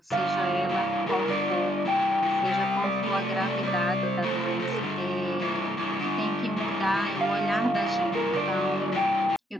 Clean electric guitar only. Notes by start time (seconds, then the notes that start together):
0.12 F5
1.09 A#4
1.30 D5
1.88 G5
2.84 D5
3.67 D5
4.03 C5
7.21 F5
8.15 A#4
8.36 D5
8.97 G5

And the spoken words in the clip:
seja ela qual for, seja qual for a gravidade da doença. É, o que tem que mudar é o olhar da gente. Então, eu